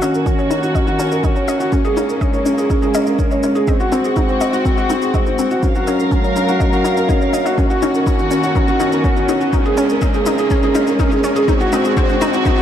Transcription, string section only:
Already playing: D#3 C#4 F#4
1.72 G#3 A#3
3.68 C4 F#4
5.63 F#3 A#4 F5
7.58 D#3 C#4 F#4
9.53 G#3 A#3
11.48 C4 F#4

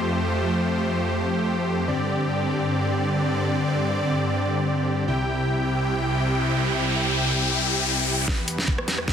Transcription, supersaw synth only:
Already playing: F2 F3 A3 G4 C5
1.88 G2 D3 C4 D5
5.08 C2 C3 E4 G4 G5
8.28 E2 E3 B3 G4 B4

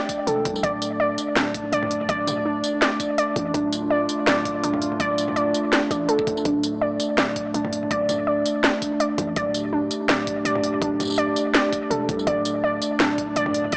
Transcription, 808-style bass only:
0.27 E1
0.45 C2
0.64 D1
1.36 D1
1.72 D1
2.09 D1
3.36 A1
3.54 D1
4.27 D1
4.64 D1
5.00 D1
5.91 A1
6.45 D1
7.18 D1
7.54 D1
7.91 D1
9.18 A1
9.36 D1
10.09 D1
10.45 D1
10.82 D1
11.90 E1
12.09 C2
12.27 D1
13.00 D1
13.36 D1
13.73 D1

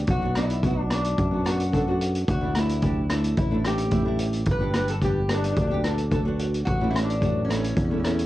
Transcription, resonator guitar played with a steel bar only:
0.10 F#4
0.37 E4
0.81 D4
0.92 D4
1.46 F#4
2.30 F#4
2.59 E4
3.38 E4
3.67 G4
4.51 B4
4.76 B4
4.90 A4
5.04 G4
5.32 D4
5.38 D4
5.46 D4
5.52 D4
5.61 D4
5.67 D4
6.65 F#4
6.91 E4
7.04 D4
7.45 C#4
7.53 C#4
7.60 C#4
7.69 C#4
7.78 C#4
7.84 C#4
7.91 C#4
7.99 C#4
8.06 C#4
8.14 C#4

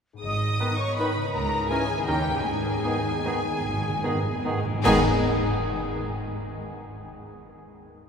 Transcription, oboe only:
0.60 B4
1.00 B4
1.71 A#4
2.07 A#4
2.84 G#4
3.27 G#4
4.05 G#4
4.46 G#4
4.85 G#4

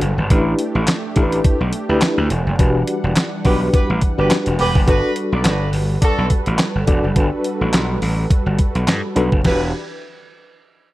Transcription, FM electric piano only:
0.30 D4 E4 G4 B4
1.16 D4 E4 G4 A4
1.23 B4
1.89 D4 E4 G4 B4
2.59 D4 F#4 G4 B4
3.45 D4 F#4 G4 B4
4.18 D4 F#4 G4 B4
4.87 D4 F#4 A4 B4
6.87 D4 F#4 A4 D5
7.16 D4 F#4 A4 B4
9.16 D4 F#4 A4 B4
9.45 D4 F#4 G4 B4

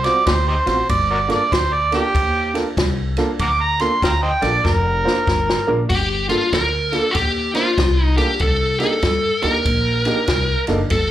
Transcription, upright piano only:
0.05 C4 F4 F#4 C5
0.66 C4 F4 F#4 C5
1.28 A#3 D4 F4 A4
1.92 A#3 D4 F4 A4
2.54 A#3 D4 F4 A4
3.18 A#3 D4 F4 A4
3.81 A#3 D4 F4 A4
4.42 A#3 D4 F4 A4
5.04 A#3 D4 F4 C5
5.67 A#3 D4 F4 A#4
6.29 A#3 D4 F4 A4
6.92 A#3 D4 F4 A4
7.55 A#3 D4 F4 C5
8.17 A#3 D4 F4 A4
8.80 A#3 D4 D#4 G4
9.42 A#3 D4 D#4 G4
10.05 A#3 D4 D#4 G4
10.68 A#3 D4 D#4 A4

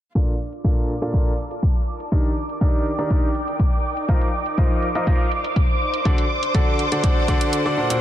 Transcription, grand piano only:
0.15 A#2 D4 F4 A4 A#4 D5
0.64 A#2 D4 F4 A4 A#4 D5
1.02 A#2 D4 F4 A4 A#4 D5
1.14 A#2 D4 F4 A4 A#4 D5
2.12 D#3 D4 D#4 G4 A#4 D5
2.61 D#3 D4 D#4 G4 A#4 D5
2.98 D#3 D4 D#4 G4 A#4 D5
3.10 D#3 D4 D#4 G4 A#4 D5
4.09 F3 D#4 F4 A#4 C5 D#5
4.58 F3 D#4 F4 A#4 C5 D#5
4.95 F3 D#4 F4 A#4 C5 D#5
5.07 F3 D#4 F4 A#4 C5 D#5
6.05 D3 D4 F#4 A4 C5 D5
6.54 D3 D4 F#4 A4 C5 D5
6.92 D3 D4 F#4 A4 C5 D5
7.04 D3 D4 F#4 A4 C5 D5
7.28 D3 D4 F#4 A4 C5 D5
7.66 D3 D4 F#4 A4 C5 D5
7.78 A#2 D4 F#4 A4 C5 F#5
7.90 A#2 D4 F#4 A4 C5 F#5

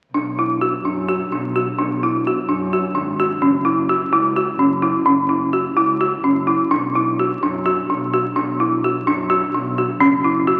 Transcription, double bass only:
0.12 B1
0.83 F#2
1.30 B1
1.77 B1
2.47 F#2
2.95 G#1
3.42 F#1
4.11 C#2
4.58 F#1
5.06 F#1
5.76 C#2
6.23 F#1
6.71 B1
7.43 F#2
7.90 B1
8.37 B1
9.06 F#2
9.53 B1
9.99 F#1

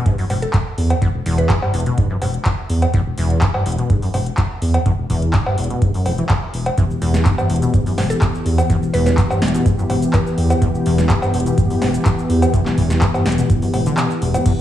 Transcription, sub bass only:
0.30 E1
0.78 E2
1.14 E1
1.26 E1
1.74 E1
2.22 E1
2.70 E2
3.06 E1
3.18 E1
3.66 E1
4.14 E1
4.62 E2
4.98 E1
5.10 E1
5.58 E1
6.06 E1
6.54 E1
6.90 E1
7.02 E1
7.50 E1
7.98 E1
8.46 E2
8.82 E1
8.94 E1
9.42 E1
9.90 E1
10.38 E2
10.74 E1
10.86 E1
11.34 E1
11.82 E1
12.30 E2
12.66 E1
12.78 E1
13.26 E1
13.74 E1
14.22 E1

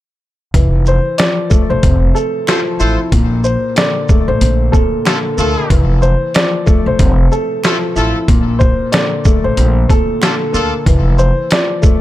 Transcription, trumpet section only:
2.48 F4 A4 C5
2.80 F4 A4 C5
5.06 D4 F4 A4
5.38 A3 F4 A4
7.65 A3 F4 A4
7.96 A3 F4 A4
10.23 D4 F4 A4
10.53 D4 F4 A4

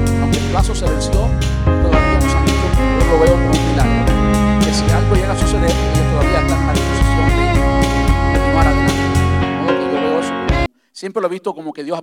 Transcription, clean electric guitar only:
1.93 C#3 F3 G#3 C#4 G#4
2.18 G#3 C#4 G#4
2.45 F3 G#3 C#4 G#4
2.74 G#3 C#4 G#4
3.00 C#3 F3 G#3 C#4 G#4
3.27 G#3 C#4 G#4
3.54 F3 G#3 C#4 G#4
3.81 G#3 C#4 G#4
4.08 C3 D#3 G#3 C4 G#4
4.34 G#3 C4 G#4
4.61 D#3 G#3 C4 G#4
4.87 G#3 C4 G#4
5.14 C3 D#3 G#3 C4 G#4
5.41 G#3 C4 G#4
5.67 D#3 G#3 C4 G#4
5.94 G#3 C4 G#4
6.21 C#3 F3 G#3 C#4 F4
6.47 G#3 C#4 F4
6.74 F3 G#3 C#4 F4
7.01 G#3 C#4 F4
7.27 C#3 F3 G#3 C#4 F4
7.54 G#3 C#4 F4
7.80 F3 G#3 C#4 F4
8.07 G#3 C#4 F4
8.34 F#2 C#3 F#3 A#3 C#4 F#4
8.61 F#3 A#3 C#4 F#4
8.88 F#3 A#3 C#4 F#4
9.14 F#3 A#3 C#4 F#4
9.41 F#2 C#3 F#3 A#3 C#4 F#4
9.69 F#3 A#3 C#4 F#4
9.94 F#3 A#3 C#4 F#4
10.21 F#3 A#3 C#4 F#4
10.48 C#3 F3 G#3 C#4 F4

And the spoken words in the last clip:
aunque el plazo se venció, todavía nos han dicho, que yo lo veo como un milagro, que si algo llega a suceder, ellos todavía están en la disposición de continuar adelante. De modo que yo veo eso como, siempre lo he visto como que Dios ha